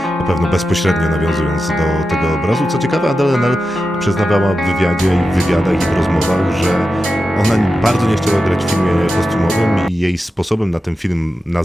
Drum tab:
HH |------|------|xxxxxx|xxxxxx|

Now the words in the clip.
na pewno bezpośrednio nawiązując do tego obrazu. Co ciekawe, Adele Nel przyznawała w wywiadzie i w wywiadach i w rozmowach, że ona bardzo nie chciała grać w filmie kostiumowym i jej sposobem na ten film, na